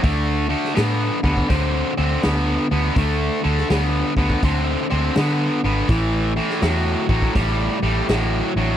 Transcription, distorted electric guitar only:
X:1
M:4/4
L:1/8
Q:"Swing" 1/4=82
K:Ddor
V:1 name="Distorted electric guitar" clef=bass
[D,A,] [D,A,] [D,B,] [D,B,] [D,C] [D,C] [D,B,] [D,B,] | [D,A,] [D,A,] [D,B,] [D,B,] [D,C] [D,C] [D,B,] [D,B,] | [A,,E,] [A,,E,] [A,,^F,] [A,,F,] [A,,G,] [A,,G,] [A,,F,] [A,,F,] |]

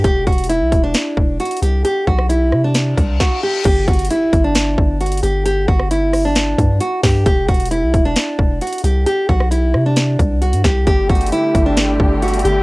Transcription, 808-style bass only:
X:1
M:4/4
L:1/16
Q:1/4=133
K:G
V:1 name="808-style bass" clef=bass
E,,,2 E,,,3 B,,, E,,,2 z2 E,,,2 z2 C,,2 | z2 B,,,4 C,4 C,,2 z4 | G,,,2 G,,,2 z2 G,,,4 G,,,4 G,,,2- | G,,,2 G,,,8 G,,2 z2 G,,2 |
E,,,2 E,,,3 B,,, E,,,2 z2 E,,,2 z2 C,,2 | z2 B,,,4 C,4 C,,3 G,, C,,2 | G,,,2 G,,,2 z2 G,,,4 G,,,4 G,,,2 |]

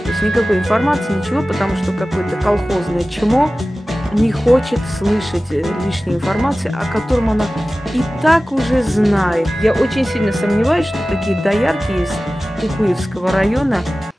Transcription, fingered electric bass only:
X:1
M:4/4
L:1/16
Q:"Swing 16ths" 1/4=102
K:F#m
V:1 name="Fingered electric bass" clef=bass
F,,3 F,,3 z F,,4 F,2 z F,, z | B,,,2 z A,,,4 B,,2 z B,,, z B,, D,,2 z | F,,,3 F,,,3 z F,,,4 F,,2 z F,,, z | B,,,2 z A,,,4 B,,2 z B,,, z B,, D,,2 z |
F,,,3 F,,,3 z F,,,4 F,,2 z F,,, z | B,,,2 z A,,,4 B,,2 z B,,, z B,, D,,2 z |]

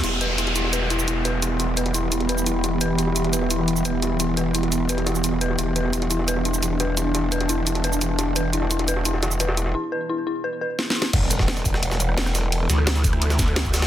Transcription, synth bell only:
X:1
M:4/4
L:1/16
Q:1/4=173
K:Em
V:1 name="Synth bell"
E2 B z E z E2 B z E z E2 B z | E z E2 B z E z E2 B z E z E2 | B z E z E2 B z E z E2 B z E z | E2 B z E z E2 B z E z E2 B z |
E2 B z E z E2 B z E z E2 B z | E z E2 B z E z E2 B z E z E2 | B z E z E2 B z E z E2 B z E z | E2 B z E z E2 B z B z E z E z |
z16 | z16 |]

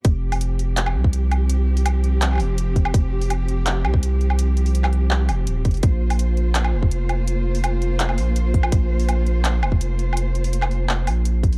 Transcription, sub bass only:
X:1
M:4/4
L:1/8
Q:1/4=166
K:Bbmix
V:1 name="Sub bass" clef=bass
F,,,4- F,,, C,,3- | C,,4- C,, F,,,3 | F,,,4- F,,, C,,3- | C,,4- C,, F,,, E,,, F,,, |
B,,,4- B,,, F,,,3- | F,,,4- F,,, B,,,3 | B,,,4- B,,, F,,,3- | F,,,4- F,,, B,,,3 |]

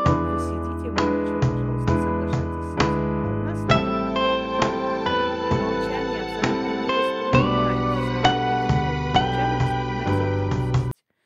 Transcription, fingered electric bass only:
X:1
M:4/4
L:1/8
Q:1/4=66
K:G
V:1 name="Fingered electric bass" clef=bass
E,,3 B,,, E,,2 D,, ^G,,, | A,,,3 E,, A,,,3 z | B,,,3 D,, B,,,2 G,,, B,,, |]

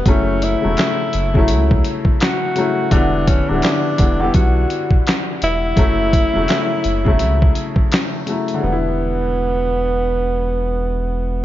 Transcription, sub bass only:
X:1
M:4/4
L:1/16
Q:"Swing 16ths" 1/4=84
K:Edor
V:1 name="Sub bass" clef=bass
F,,,3 E,,, z2 F,,,2 C,,2 z6 | E,,,3 D,,, z2 E,,,2 B,,,2 z4 E,,,2 | F,,,3 E,,, z2 F,,,2 C,,2 z6 | E,,,16 |]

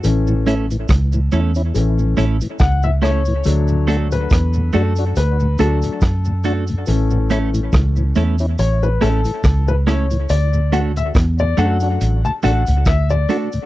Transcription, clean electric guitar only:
X:1
M:4/4
L:1/8
Q:"Swing 16ths" 1/4=70
K:A
V:1 name="Clean electric guitar"
z [A,CEA] z [A,CEA] z [A,CEA] z [A,CEA] | z [A,DFA] z [A,DFA] z [A,DFA] z [A,DFA] | z [A,CEA] z [A,CEA] z [A,CEA] z [A,CEA] | z [A,DFA] z [A,DFA] z [A,DFA] z [A,DFA] |]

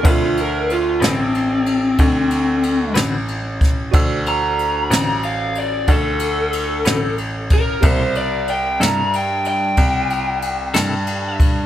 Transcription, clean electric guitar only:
X:1
M:12/8
L:1/8
Q:3/8=62
K:Ddor
V:1 name="Clean electric guitar"
[D,C^FB] z2 [D,CFB] z4 z [D,CFB] z2 | z3 [D,C^FB] z4 z [D,CFB] z2 | [C,_B,EA] z2 [C,B,EA] z4 z [C,B,EA] z2 |]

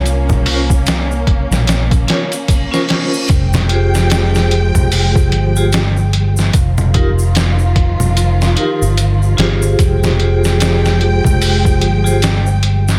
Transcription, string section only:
X:1
M:4/4
L:1/8
Q:"Swing 16ths" 1/4=74
K:Fm
V:1 name="String section" clef=bass
[B,D]8 | [F,A,g]8 | [E,F,F]8 | [F,A,g]8 |]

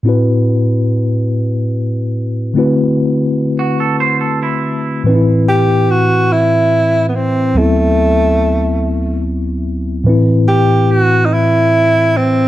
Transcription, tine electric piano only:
X:1
M:6/8
L:1/8
Q:3/8=48
K:Ador
V:1 name="Tine electric piano"
[A,,CEFB]6 | [D,A,CEFB]6 | [A,,E,C^DEB]6 | [D,,F,B,CE]6 |
[A,,E,CEB]6 |]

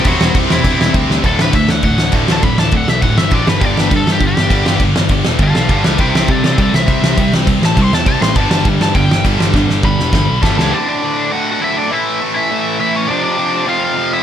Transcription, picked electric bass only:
X:1
M:4/4
L:1/8
Q:1/4=202
K:Glyd
V:1 name="Picked electric bass" clef=bass
E,,, E,,, E,,, E,,, E,,, E,,, D,, D,, | D,,, D,,, D,,2 D,,, D,,, D,,, D,,, | D,,, D,,, D,,, B,,, D,,, G,,, A,,, G,,, | G,,, G,,, G,,2 G,,, G,,, G,,, G,,, |
G,,, G,,, G,,, E,,, G,,, B,,, G,,, C,, | =C,, C,, =C,2 C,, C,, C,, C,, | =C,, C,, C,, A,,, C,, E,, C,, A,,, | G,,, G,,, G,,2 G,,, G,,, G,,, G,,, |
G,,, G,,, G,,, E,,, G,,, B,,, G,,, C,, | z8 | z8 | z8 |]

